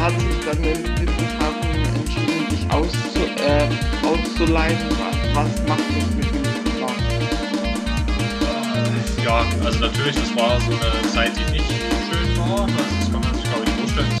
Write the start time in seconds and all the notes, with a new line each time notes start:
Already playing: G#3 A#3 F4
0.00 A#2
0.09 F4, closed hi-hat, ride
0.20 A#3, kick, closed hi-hat, ride
0.31 G#1, snare, closed hi-hat
0.42 D4, closed hi-hat, ride
0.53 kick, closed hi-hat, ride
0.64 A#1 F4, snare, closed hi-hat
0.75 closed hi-hat, ride
0.85 A#1 D#4, closed hi-hat
0.97 A#1, kick, closed hi-hat, ride
1.08 A#1 G#4, snare, closed hi-hat
1.19 A#2 A#3, snare, closed hi-hat, ride
1.30 A#1, closed hi-hat, ride
1.41 A#1, snare, closed hi-hat, ride
1.52 closed hi-hat
1.62 A#3, kick, closed hi-hat, ride
1.73 A#2 D#4, kick, closed hi-hat
1.84 closed hi-hat, ride
1.95 snare, closed hi-hat
2.06 A#1, closed hi-hat, ride
2.17 A#2 G#4, snare, closed hi-hat
2.28 F4, snare, closed hi-hat, open hi-hat
2.39 A#3, snare, closed hi-hat
2.50 F2, snare, closed hi-hat, ride
2.61 F2, closed hi-hat
2.72 A#1 A#3 D5, kick, closed hi-hat, ride
2.83 snare, closed hi-hat
2.93 A#2 D4, closed hi-hat, ride
3.05 snare, closed hi-hat
3.15 A#1 A#3, snare, closed hi-hat, ride
3.27 A#3, closed hi-hat
3.38 G#3, closed hi-hat, ride
3.49 A#2 D#4, kick, closed hi-hat
3.60 F4, closed hi-hat, ride
3.71 A#3, snare, closed hi-hat
3.81 G#1, kick, closed hi-hat, ride
3.93 D4, snare, closed hi-hat
4.03 snare, closed hi-hat, ride
4.14 A#1 F4, closed hi-hat
4.25 snare, closed hi-hat, ride
4.36 A#1 D#4, closed hi-hat
4.47 A#1, kick, closed hi-hat, ride
4.58 A#1 G#4, snare, closed hi-hat
4.69 A#2 A#3, snare, closed hi-hat, ride
4.80 A#1, closed hi-hat, ride
4.91 A#1, snare, closed hi-hat, ride
5.02 closed hi-hat
5.13 A#3, kick, closed hi-hat, ride
5.24 A#2 D#4, kick, closed hi-hat
5.34 closed hi-hat, ride
5.46 snare, closed hi-hat
5.57 A#1, closed hi-hat, ride
5.67 A#2 D4, snare, closed hi-hat
5.78 snare, closed hi-hat, open hi-hat
5.89 F2 F4, snare, closed hi-hat
6.00 snare, closed hi-hat, ride
6.11 A#1, closed hi-hat
6.22 A#1 A#3, kick, closed hi-hat, ride
6.33 snare, closed hi-hat
6.44 A#2 D4, closed hi-hat, ride
6.55 snare, closed hi-hat
6.66 A#1 A#3, snare, closed hi-hat, ride
6.77 A#3, closed hi-hat
6.88 G#3, closed hi-hat, ride
6.99 A#2 D#4, kick, closed hi-hat
7.10 F4, closed hi-hat, ride
7.21 A#3, snare, closed hi-hat
7.32 G#1, snare, closed hi-hat, ride
7.43 D4, snare, closed hi-hat
7.54 snare, closed hi-hat, ride
7.65 A#1 F4, closed hi-hat
7.75 snare, closed hi-hat, ride
7.86 A#1 D#4, closed hi-hat
7.97 A#1, kick, closed hi-hat, ride
8.08 A#1 G#4, snare, closed hi-hat
8.19 A#2 A#3, snare, closed hi-hat, ride
8.30 A#1, closed hi-hat, ride
8.41 A#1, snare, closed hi-hat, ride
8.52 closed hi-hat
8.63 A#3, closed hi-hat
8.74 A#2 D#4, closed hi-hat
8.85 closed hi-hat, ride
8.96 snare, closed hi-hat
9.07 A#1, closed hi-hat, ride
9.18 A#2 D4, snare, closed hi-hat
9.29 kick, closed hi-hat, ride
9.40 F2 F4, snare, closed hi-hat
9.51 closed hi-hat, ride
9.61 A#1, snare, closed hi-hat
9.73 A#1 A#3 F4, kick, closed hi-hat, ride
9.84 snare, closed hi-hat
9.94 A#2 D4, closed hi-hat, ride
10.06 snare, closed hi-hat
10.16 A#1 A#3, snare, clap, closed hi-hat, ride
10.28 A#3, closed hi-hat
10.38 G#3, closed hi-hat, ride
10.49 A#2 D#4, kick, closed hi-hat
10.60 F4, closed hi-hat, ride
10.71 A#3, snare, closed hi-hat
10.82 G#1, kick, closed hi-hat, ride
10.93 D4, snare, closed hi-hat
11.04 snare, clap, closed hi-hat, ride
11.15 A#1 F4, closed hi-hat
11.26 snare, closed hi-hat, ride
11.37 A#1 D#4, closed hi-hat
11.48 A#1, kick, closed hi-hat, ride
11.59 A#1 G#4, snare, closed hi-hat
11.70 A#2 A#3, snare, closed hi-hat, ride
11.81 A#1, closed hi-hat, ride
11.91 A#1, snare, clap, closed hi-hat, ride
12.03 closed hi-hat
12.13 A#3, kick, closed hi-hat, ride
12.24 A#2 D#4, kick, closed hi-hat
12.35 closed hi-hat, ride
12.46 snare, closed hi-hat
12.57 A#1, closed hi-hat, ride
12.68 A#2 D4, snare, closed hi-hat
12.79 snare, clap, closed hi-hat, open hi-hat
12.90 F2 F4, snare, closed hi-hat
13.01 snare, closed hi-hat, ride
13.12 A#1, closed hi-hat
13.23 A#1 A#3, kick, closed hi-hat, ride
13.34 snare, closed hi-hat
13.45 A#2 D4, closed hi-hat, ride
13.56 snare, closed hi-hat
13.67 A#1 A#3, snare, clap, closed hi-hat, ride
13.78 A#3, closed hi-hat
13.89 G#3, kick, closed hi-hat, ride
13.99 A#2 D#4, snare, closed hi-hat
14.11 F4, closed hi-hat, ride